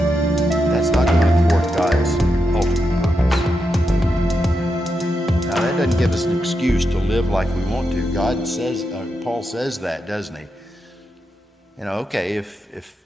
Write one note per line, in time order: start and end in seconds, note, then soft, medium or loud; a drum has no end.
0.00 0.90 D2 medium
0.00 0.22 F3 loud
0.00 2.20 A#3 medium
0.00 3.72 D4 medium
0.00 6.69 F4 medium
0.00 0.47 D5 loud
0.00 3.12 D5 medium
0.00 6.69 A5 medium
0.10 0.79 F4 medium
0.24 0.36 F3 medium
0.38 0.65 F3 loud
0.38 closed hi-hat medium
0.50 1.09 E5 loud
0.50 closed hi-hat medium
0.66 0.93 F3 loud
0.80 2.06 F4 medium
0.94 1.05 C2 loud
0.94 1.07 F3 medium
0.94 closed hi-hat medium
0.94 percussion blips loud
1.06 1.60 E2 loud
1.06 1.35 F3 loud
1.06 1.65 F5 loud
1.06 clap loud
1.06 closed hi-hat medium
1.22 percussion blips soft
1.36 2.19 F3 loud
1.50 1.77 C4 medium
1.50 closed hi-hat medium
1.50 percussion blips soft
1.62 2.02 A#4 medium
1.62 closed hi-hat soft
1.69 closed hi-hat soft
1.73 closed hi-hat soft
1.78 4.78 C4 medium
1.78 closed hi-hat soft
1.78 percussion blips medium
1.83 closed hi-hat soft
1.87 closed hi-hat soft
1.92 2.15 D2 loud
1.92 2.25 F2 medium
1.92 percussion blips medium
2.06 2.62 F4 medium
2.20 3.00 F1 loud
2.20 2.47 F3 loud
2.20 6.70 E5 medium
2.20 kick loud
2.20 closed hi-hat medium
2.48 2.75 F3 loud
2.48 6.69 C4 medium
2.62 3.32 F4 medium
2.62 6.69 E5 medium
2.62 closed hi-hat medium
2.76 2.89 F3 medium
2.76 closed hi-hat medium
2.90 3.17 F3 loud
3.04 kick loud
3.18 3.41 C2 loud
3.18 3.45 F3 loud
3.32 4.02 F4 medium
3.32 clap loud
3.32 closed hi-hat medium
3.46 3.59 F3 medium
3.46 6.69 C5 medium
3.46 kick medium
3.60 3.87 F3 loud
3.74 kick loud
3.74 closed hi-hat medium
3.88 4.18 G1 medium
3.88 4.15 F3 loud
3.88 closed hi-hat medium
4.02 4.72 F4 medium
4.02 kick medium
4.16 4.39 F1 medium
4.16 4.29 F3 medium
4.30 4.57 F3 loud
4.30 closed hi-hat medium
4.44 kick loud
4.44 closed hi-hat medium
4.58 4.85 F3 loud
4.72 5.42 F4 medium
4.86 4.99 F3 medium
4.86 closed hi-hat medium
5.00 5.27 F3 loud
5.00 closed hi-hat medium
5.28 5.55 F3 loud
5.28 kick loud
5.42 6.12 F4 medium
5.42 closed hi-hat medium
5.52 closed hi-hat medium
5.56 5.69 F3 medium
5.56 clap loud
5.56 closed hi-hat medium
5.61 closed hi-hat soft
5.70 5.97 F3 loud
5.84 kick soft
5.91 kick medium
5.91 closed hi-hat medium
5.98 6.25 F3 loud
5.98 kick medium
6.06 kick medium
6.12 8.65 F4 medium
6.12 closed hi-hat medium
6.27 6.39 F3 medium
6.41 6.67 F3 medium
6.69 8.33 F1 medium
6.69 10.51 F3 medium
6.69 9.69 F3 medium
6.77 9.69 C4 medium
6.85 9.69 E4 medium
6.94 9.69 A4 medium
7.02 9.69 C5 medium